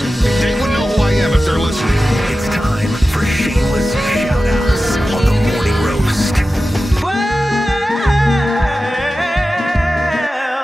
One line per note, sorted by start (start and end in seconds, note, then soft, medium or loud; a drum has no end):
0.02 0.13 F#3 medium
0.02 0.14 B3 medium
0.02 0.14 D#4 medium
0.02 0.14 F#4 medium
0.02 0.14 B4 medium
0.02 snare soft
0.14 snare soft
0.20 0.43 G#1 medium
0.20 0.61 G#3 loud
0.20 0.63 B4 loud
0.20 kick medium
0.33 snare soft
0.39 0.51 G#3 medium
0.39 0.51 B3 medium
0.39 0.51 D#4 medium
0.39 0.51 G#4 medium
0.39 0.52 B4 medium
0.44 snare soft
0.54 snare soft
0.60 0.82 D#2 medium
0.60 0.84 G#3 medium
0.60 0.81 C#5 loud
0.60 snare soft
0.76 0.88 G#3 medium
0.76 0.88 B3 medium
0.76 0.89 D#4 medium
0.76 0.89 G#4 medium
0.76 0.89 B4 medium
0.76 0.99 D#5 loud
0.80 0.98 B3 medium
0.80 snare soft
0.90 snare soft
0.97 1.20 G#1 loud
0.97 1.37 G#3 loud
0.97 1.36 B4 loud
0.97 kick medium
0.97 snare soft
1.16 1.27 G#3 medium
1.16 1.27 B3 medium
1.16 1.28 D#4 medium
1.16 1.28 G#4 medium
1.16 1.28 B4 medium
1.16 snare soft
1.26 snare soft
1.34 1.67 D#2 loud
1.34 1.58 D#3 medium
1.34 1.56 A#4 loud
1.34 kick medium
1.44 snare soft
1.52 1.63 G#3 medium
1.52 1.64 B3 medium
1.52 1.64 D#4 medium
1.52 1.64 G#4 medium
1.52 1.74 G#4 medium
1.52 1.65 B4 medium
1.52 snare soft
1.56 1.74 E3 medium
1.70 1.91 D#3 medium
1.70 1.81 G#3 medium
1.70 1.81 B3 medium
1.70 1.82 D#4 medium
1.70 1.90 F#4 medium
1.70 1.82 G#4 soft
1.70 1.82 B4 medium
1.70 snare soft
1.88 2.12 G#1 loud
1.88 2.09 D#3 medium
1.88 2.07 G#4 loud
1.88 kick loud
1.99 snare soft
2.07 2.20 G#3 medium
2.07 2.20 B3 medium
2.07 2.21 D#4 soft
2.07 2.21 G#4 medium
2.07 2.27 A#4 medium
2.07 snare soft
2.12 2.31 F#3 medium
2.12 2.21 B4 medium
2.17 snare soft
2.24 2.50 D#2 medium
2.24 2.84 B4 loud
2.24 snare soft
2.30 2.86 G#3 medium
2.45 2.57 G#3 medium
2.45 2.57 B3 medium
2.45 2.57 D#4 medium
2.45 2.57 G#4 medium
2.45 2.58 B4 medium
2.45 snare soft
2.55 snare soft
2.63 2.87 G#1 medium
2.63 kick medium
2.63 snare soft
2.82 2.94 G#3 medium
2.82 2.94 B3 medium
2.82 2.95 D#4 medium
2.82 2.95 G#4 medium
2.82 2.95 B4 medium
2.82 snare soft
2.93 snare soft
3.02 3.35 D#2 loud
3.02 kick loud
3.11 snare soft
3.20 3.32 G#3 medium
3.20 3.32 B3 medium
3.20 3.32 D#4 medium
3.20 3.32 G#4 medium
3.20 3.32 B4 medium
3.20 snare soft
3.38 3.50 G#3 medium
3.38 3.49 B3 medium
3.38 3.50 D#4 medium
3.38 3.50 G#4 medium
3.38 3.50 B4 medium
3.38 snare soft
3.56 3.79 E1 loud
3.56 3.98 B4 loud
3.56 kick loud
3.61 4.00 G#3 loud
3.61 snare soft
3.75 3.87 G#3 medium
3.75 3.88 B3 medium
3.75 3.88 E4 medium
3.75 3.88 G#4 medium
3.75 3.88 B4 medium
3.75 snare soft
3.84 snare soft
3.93 4.16 B1 medium
3.93 4.15 C#5 loud
3.93 snare soft
4.00 4.17 G#3 medium
4.13 4.25 G#3 medium
4.13 4.25 B3 medium
4.13 4.25 E4 medium
4.13 4.26 G#4 medium
4.13 4.25 B4 medium
4.13 4.36 D#5 loud
4.13 snare soft
4.19 4.38 B3 medium
4.19 snare soft
4.31 4.54 E1 loud
4.31 4.73 B4 loud
4.31 kick medium
4.31 snare soft
4.36 4.75 G#3 loud
4.51 4.63 G#3 medium
4.51 4.63 B3 medium
4.51 4.63 E4 medium
4.51 4.64 G#4 medium
4.51 4.64 B4 medium
4.51 snare soft
4.60 snare soft
4.68 5.01 B1 loud
4.68 4.93 A#4 loud
4.68 kick loud
4.74 4.92 E3 medium
4.78 snare soft
4.87 5.00 G#3 medium
4.87 5.00 B3 medium
4.87 5.01 E4 medium
4.87 5.00 G#4 medium
4.87 5.10 G#4 medium
4.87 5.00 B4 medium
4.87 snare soft
4.92 5.10 E3 medium
5.05 5.29 F#3 medium
5.05 5.17 G#3 medium
5.05 5.17 B3 medium
5.05 5.17 E4 medium
5.05 5.18 G#4 medium
5.05 5.28 A#4 medium
5.05 5.18 B4 medium
5.05 snare soft
5.23 5.46 G#1 loud
5.23 5.48 B4 medium
5.23 kick medium
5.27 5.49 G#3 loud
5.33 snare soft
5.43 5.55 G#3 medium
5.43 5.55 B3 medium
5.43 5.56 D#4 medium
5.43 5.56 G#4 medium
5.43 5.63 A#4 medium
5.43 5.56 B4 medium
5.43 snare soft
5.47 5.64 F#3 medium
5.53 snare soft
5.61 5.84 D#2 medium
5.61 6.17 D#3 medium
5.61 6.17 G#4 medium
5.61 snare soft
5.71 snare soft
5.81 5.92 G#3 medium
5.81 5.93 B3 medium
5.81 5.93 D#4 medium
5.81 5.93 G#4 medium
5.81 5.94 B4 medium
5.81 snare soft
5.92 snare soft
5.99 6.22 G#1 loud
5.99 kick medium
5.99 snare soft
6.18 6.30 G#3 medium
6.18 6.31 B3 medium
6.18 6.30 D#4 medium
6.18 6.31 G#4 medium
6.18 6.31 B4 medium
6.18 snare soft
6.37 6.69 D#2 loud
6.37 kick medium
6.47 snare soft
6.56 6.67 G#3 medium
6.56 6.67 B3 medium
6.56 6.67 D#4 medium
6.56 6.68 G#4 medium
6.56 6.68 B4 medium
6.56 snare soft
6.65 snare soft
6.73 6.85 G#3 medium
6.73 6.85 B3 medium
6.73 6.85 D#4 medium
6.73 6.85 G#4 medium
6.73 6.86 B4 medium
6.73 snare soft
6.83 snare soft
6.90 7.14 F#2 medium
6.90 7.12 F#4 medium
6.90 kick loud
7.03 snare soft
7.10 7.24 A#3 medium
7.10 7.24 C#4 medium
7.10 7.24 F#4 medium
7.10 7.30 G#4 medium
7.10 snare soft
7.15 7.25 A#4 medium
7.22 snare soft
7.29 7.53 C#2 medium
7.29 7.50 A#4 loud
7.29 snare soft
7.41 snare soft
7.49 7.61 A#3 medium
7.49 7.61 C#4 medium
7.49 7.62 F#4 medium
7.49 7.68 G#4 medium
7.49 7.62 A#4 medium
7.49 snare soft
7.60 snare soft
7.66 7.80 F#2 medium
7.66 7.85 A#4 loud
7.66 kick medium
7.66 snare soft
7.85 8.00 A#3 medium
7.85 8.00 C#4 medium
7.85 7.94 A#4 medium
7.85 snare soft
7.90 8.00 F#4 medium
7.90 8.01 A#4 medium
7.98 snare soft
8.02 8.38 C#2 loud
8.02 8.19 G#4 medium
8.07 kick medium
8.20 8.59 A#4 medium
8.25 8.36 A#3 medium
8.25 8.36 C#4 medium
8.25 8.36 F#4 medium
8.25 8.37 A#4 medium
8.25 snare soft
8.37 snare soft
8.42 8.54 A#3 medium
8.42 8.54 C#4 medium
8.42 8.54 F#4 medium
8.42 8.54 A#4 medium
8.42 snare soft
8.55 9.16 B4 medium
8.55 snare soft
8.60 8.83 G#2 medium
8.60 kick medium
8.74 snare soft
8.81 8.92 B3 medium
8.81 8.92 D#4 medium
8.81 8.93 G#4 medium
8.81 8.93 B4 medium
8.81 snare soft
8.93 snare soft
8.98 9.21 D#2 medium
8.98 snare soft
9.09 snare soft
9.17 9.29 B3 medium
9.17 9.30 D#4 medium
9.17 9.30 G#4 medium
9.17 9.30 B4 medium
9.17 9.35 C#5 medium
9.17 snare soft
9.33 9.48 G#2 medium
9.33 9.55 D#5 loud
9.33 kick medium
9.33 snare soft
9.54 9.75 C#5 medium
9.54 snare soft
9.58 9.68 B3 medium
9.58 9.68 D#4 medium
9.58 9.69 G#4 medium
9.58 9.69 B4 medium
9.67 snare soft
9.73 10.07 D#2 loud
9.73 10.27 D#5 medium
9.73 kick loud
9.95 10.05 B3 medium
9.95 10.06 D#4 medium
9.95 10.06 G#4 medium
9.95 10.06 B4 medium
9.95 snare soft
10.04 snare soft
10.11 10.23 B3 medium
10.11 10.23 D#4 medium
10.11 10.24 G#4 medium
10.11 10.24 B4 medium
10.11 snare soft
10.22 snare soft